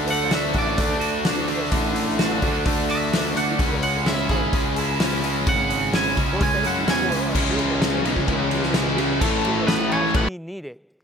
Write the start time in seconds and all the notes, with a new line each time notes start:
Already playing: D2 D3 A3 D4
0.07 A3 F#5, open hi-hat
0.31 D3 A3 D4 F#4, snare, open hi-hat
0.35 E5
0.54 A1 D3 A3 D4, kick, open hi-hat
0.58 D5
0.78 D2 D3 A3 D4, kick, open hi-hat
1.00 F#4, open hi-hat
1.25 D3 A3 D4, snare, open hi-hat
1.48 D3 A3 D4, open hi-hat
1.71 A1 D3 A3 D4, kick, open hi-hat
1.95 A3, open hi-hat
2.19 D3 A3 D4 F#4, snare, open hi-hat
2.42 D2 D3 A3 D4, kick, open hi-hat
2.66 D2 D3 A3 D4, kick, open hi-hat
2.89 F#4 E5, open hi-hat
3.13 D3 A3 D4, snare, open hi-hat
3.34 D2 D3 A3 D4 F#5, open hi-hat
3.59 C#2 C#3 G#3 C#4, kick, open hi-hat
3.83 G#3 F#5, open hi-hat
4.06 C#3 G#3 C#4 E4 E5, snare, open hi-hat
4.29 G#1 C#3 G#3 C#4 G#4, kick, open hi-hat
4.53 C#2 C#3 G#3 C#4, kick, open hi-hat
4.76 E4, open hi-hat
5.00 C#3 G#3 C#4, snare, open hi-hat
5.23 C#3 G#3 C#4, open hi-hat
5.47 G#1 C#3 G#3 C#4 F#5, kick, open hi-hat
5.69 G#3, open hi-hat
5.93 C#3 G#3 C#4 E4 G#5, snare, open hi-hat
6.17 C#2 C#3 G#3 C#4, kick, open hi-hat
6.41 C#2 C#3 G#3 C#4 G#5, kick, open hi-hat
6.64 F#2 E4 F#5, open hi-hat
6.88 E2 C#3 G#3 C#4 G#5, snare, open hi-hat
7.11 C#2 C#3 G#3 C#4, open hi-hat
7.35 C#2 C#3 E3 G#3 C#4 G#4 E5, kick, crash
7.59 ride
7.81 C#3 G#3 C#4, snare, ride
8.05 B1 C#3 G#3 C#4, ride
8.16 C#2, kick
8.27 C#2 C#3 G#3 C#4, kick, ride
8.51 ride
8.63 snare
8.74 C#3 G#3 C#4, snare, ride
8.98 C#3 G#3 C#4, ride
9.21 A1 A2 E3 A3 C#4 E4 A4, kick, crash
9.43 A2 E3 A3, crash
9.67 A2 E3 A3 B3 B4, snare, crash
9.91 A2 E3 A3 C#4 C#5, crash
10.14 A1 A2 E3 A3 B3 B4, kick, crash